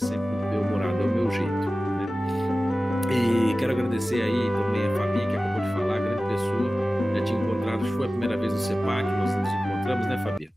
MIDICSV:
0, 0, Header, 1, 5, 480
1, 0, Start_track
1, 0, Key_signature, 1, "major"
1, 0, Tempo, 410116
1, 25, Time_signature, 5, 2, 24, 8
1, 12144, End_track
2, 0, Start_track
2, 0, Title_t, "Flugelhorn"
2, 0, Program_c, 0, 56
2, 32, Note_on_c, 0, 74, 77
2, 983, Note_on_c, 0, 72, 84
2, 1000, Note_off_c, 0, 74, 0
2, 1472, Note_on_c, 0, 71, 78
2, 1489, Note_off_c, 0, 72, 0
2, 1702, Note_on_c, 0, 69, 81
2, 1720, Note_off_c, 0, 71, 0
2, 1959, Note_on_c, 0, 67, 77
2, 1977, Note_off_c, 0, 69, 0
2, 2432, Note_off_c, 0, 67, 0
2, 2439, Note_on_c, 0, 69, 82
2, 3160, Note_on_c, 0, 71, 85
2, 3178, Note_off_c, 0, 69, 0
2, 4598, Note_off_c, 0, 71, 0
2, 4845, Note_on_c, 0, 71, 89
2, 5579, Note_on_c, 0, 72, 90
2, 5596, Note_off_c, 0, 71, 0
2, 5818, Note_on_c, 0, 74, 94
2, 5836, Note_off_c, 0, 72, 0
2, 6289, Note_on_c, 0, 78, 99
2, 6307, Note_off_c, 0, 74, 0
2, 6540, Note_on_c, 0, 76, 92
2, 6558, Note_off_c, 0, 78, 0
2, 6784, Note_on_c, 0, 74, 95
2, 6802, Note_off_c, 0, 76, 0
2, 7251, Note_on_c, 0, 71, 85
2, 7268, Note_off_c, 0, 74, 0
2, 7734, Note_on_c, 0, 72, 83
2, 7752, Note_off_c, 0, 71, 0
2, 9160, Note_off_c, 0, 72, 0
2, 9631, Note_on_c, 0, 74, 76
2, 10302, Note_off_c, 0, 74, 0
2, 10331, Note_on_c, 0, 76, 79
2, 10566, Note_on_c, 0, 78, 88
2, 10583, Note_off_c, 0, 76, 0
2, 11048, Note_on_c, 0, 81, 96
2, 11065, Note_off_c, 0, 78, 0
2, 11283, Note_on_c, 0, 79, 93
2, 11301, Note_off_c, 0, 81, 0
2, 11520, Note_off_c, 0, 79, 0
2, 11527, Note_on_c, 0, 78, 90
2, 12010, Note_on_c, 0, 74, 81
2, 12027, Note_off_c, 0, 78, 0
2, 12144, Note_off_c, 0, 74, 0
2, 12144, End_track
3, 0, Start_track
3, 0, Title_t, "Clarinet"
3, 0, Program_c, 1, 71
3, 31, Note_on_c, 1, 59, 77
3, 1427, Note_off_c, 1, 59, 0
3, 1470, Note_on_c, 1, 62, 82
3, 2427, Note_on_c, 1, 60, 85
3, 2445, Note_off_c, 1, 62, 0
3, 3876, Note_on_c, 1, 64, 90
3, 3894, Note_off_c, 1, 60, 0
3, 4351, Note_on_c, 1, 66, 83
3, 4369, Note_off_c, 1, 64, 0
3, 4601, Note_on_c, 1, 64, 80
3, 4619, Note_off_c, 1, 66, 0
3, 4753, Note_off_c, 1, 64, 0
3, 4760, Note_on_c, 1, 69, 70
3, 4841, Note_on_c, 1, 67, 102
3, 4858, Note_off_c, 1, 69, 0
3, 6441, Note_off_c, 1, 67, 0
3, 6752, Note_on_c, 1, 66, 83
3, 7147, Note_off_c, 1, 66, 0
3, 7147, Note_on_c, 1, 66, 66
3, 7227, Note_on_c, 1, 67, 93
3, 7245, Note_off_c, 1, 66, 0
3, 8188, Note_on_c, 1, 64, 98
3, 8206, Note_off_c, 1, 67, 0
3, 9155, Note_on_c, 1, 67, 89
3, 9172, Note_off_c, 1, 64, 0
3, 9396, Note_on_c, 1, 66, 87
3, 9414, Note_off_c, 1, 67, 0
3, 9625, Note_off_c, 1, 66, 0
3, 9633, Note_on_c, 1, 67, 106
3, 11665, Note_off_c, 1, 67, 0
3, 12023, Note_on_c, 1, 69, 98
3, 12144, Note_off_c, 1, 69, 0
3, 12144, End_track
4, 0, Start_track
4, 0, Title_t, "Felt piano"
4, 0, Program_c, 2, 0
4, 19, Note_on_c, 2, 59, 76
4, 445, Note_off_c, 2, 59, 0
4, 497, Note_on_c, 2, 67, 72
4, 713, Note_off_c, 2, 67, 0
4, 741, Note_on_c, 2, 62, 69
4, 956, Note_off_c, 2, 62, 0
4, 983, Note_on_c, 2, 66, 77
4, 1197, Note_off_c, 2, 66, 0
4, 1224, Note_on_c, 2, 59, 67
4, 1438, Note_off_c, 2, 59, 0
4, 1463, Note_on_c, 2, 67, 72
4, 1678, Note_off_c, 2, 67, 0
4, 1706, Note_on_c, 2, 62, 76
4, 1920, Note_off_c, 2, 62, 0
4, 1951, Note_on_c, 2, 66, 75
4, 2162, Note_off_c, 2, 66, 0
4, 2188, Note_on_c, 2, 62, 65
4, 2401, Note_off_c, 2, 62, 0
4, 2427, Note_on_c, 2, 69, 83
4, 2852, Note_off_c, 2, 69, 0
4, 2915, Note_on_c, 2, 60, 70
4, 3125, Note_off_c, 2, 60, 0
4, 3158, Note_on_c, 2, 69, 70
4, 3367, Note_off_c, 2, 69, 0
4, 3396, Note_on_c, 2, 60, 78
4, 3606, Note_off_c, 2, 60, 0
4, 3633, Note_on_c, 2, 69, 70
4, 3844, Note_off_c, 2, 69, 0
4, 3868, Note_on_c, 2, 60, 81
4, 4081, Note_off_c, 2, 60, 0
4, 4120, Note_on_c, 2, 69, 78
4, 4328, Note_off_c, 2, 69, 0
4, 4354, Note_on_c, 2, 60, 77
4, 4565, Note_off_c, 2, 60, 0
4, 4591, Note_on_c, 2, 69, 68
4, 4803, Note_off_c, 2, 69, 0
4, 4834, Note_on_c, 2, 59, 81
4, 5256, Note_off_c, 2, 59, 0
4, 5316, Note_on_c, 2, 67, 78
4, 5526, Note_off_c, 2, 67, 0
4, 5556, Note_on_c, 2, 62, 73
4, 5766, Note_off_c, 2, 62, 0
4, 5795, Note_on_c, 2, 66, 79
4, 6005, Note_off_c, 2, 66, 0
4, 6033, Note_on_c, 2, 59, 77
4, 6244, Note_off_c, 2, 59, 0
4, 6278, Note_on_c, 2, 67, 83
4, 6487, Note_off_c, 2, 67, 0
4, 6517, Note_on_c, 2, 62, 72
4, 6726, Note_off_c, 2, 62, 0
4, 6754, Note_on_c, 2, 66, 71
4, 6964, Note_off_c, 2, 66, 0
4, 6997, Note_on_c, 2, 62, 67
4, 7206, Note_off_c, 2, 62, 0
4, 7231, Note_on_c, 2, 67, 85
4, 7653, Note_off_c, 2, 67, 0
4, 7709, Note_on_c, 2, 59, 77
4, 7921, Note_off_c, 2, 59, 0
4, 7946, Note_on_c, 2, 67, 74
4, 8159, Note_off_c, 2, 67, 0
4, 8183, Note_on_c, 2, 59, 71
4, 8397, Note_off_c, 2, 59, 0
4, 8430, Note_on_c, 2, 67, 70
4, 8641, Note_off_c, 2, 67, 0
4, 8669, Note_on_c, 2, 59, 73
4, 8880, Note_off_c, 2, 59, 0
4, 8913, Note_on_c, 2, 67, 68
4, 9122, Note_off_c, 2, 67, 0
4, 9144, Note_on_c, 2, 59, 77
4, 9357, Note_off_c, 2, 59, 0
4, 9391, Note_on_c, 2, 67, 64
4, 9600, Note_off_c, 2, 67, 0
4, 9628, Note_on_c, 2, 59, 81
4, 10050, Note_off_c, 2, 59, 0
4, 10102, Note_on_c, 2, 67, 73
4, 10315, Note_off_c, 2, 67, 0
4, 10340, Note_on_c, 2, 62, 74
4, 10554, Note_off_c, 2, 62, 0
4, 10581, Note_on_c, 2, 66, 72
4, 10794, Note_off_c, 2, 66, 0
4, 10818, Note_on_c, 2, 59, 64
4, 11032, Note_off_c, 2, 59, 0
4, 11056, Note_on_c, 2, 67, 80
4, 11271, Note_off_c, 2, 67, 0
4, 11294, Note_on_c, 2, 62, 75
4, 11510, Note_off_c, 2, 62, 0
4, 11535, Note_on_c, 2, 66, 77
4, 11750, Note_off_c, 2, 66, 0
4, 11773, Note_on_c, 2, 62, 69
4, 11989, Note_off_c, 2, 62, 0
4, 12013, Note_on_c, 2, 69, 79
4, 12144, Note_off_c, 2, 69, 0
4, 12144, End_track
5, 0, Start_track
5, 0, Title_t, "Cello"
5, 0, Program_c, 3, 42
5, 17, Note_on_c, 3, 43, 70
5, 2423, Note_off_c, 3, 43, 0
5, 2423, Note_on_c, 3, 43, 74
5, 4833, Note_off_c, 3, 43, 0
5, 4833, Note_on_c, 3, 43, 80
5, 7230, Note_off_c, 3, 43, 0
5, 7230, Note_on_c, 3, 43, 73
5, 9624, Note_off_c, 3, 43, 0
5, 9624, Note_on_c, 3, 43, 76
5, 12013, Note_off_c, 3, 43, 0
5, 12013, Note_on_c, 3, 43, 76
5, 12144, Note_off_c, 3, 43, 0
5, 12144, End_track
0, 0, End_of_file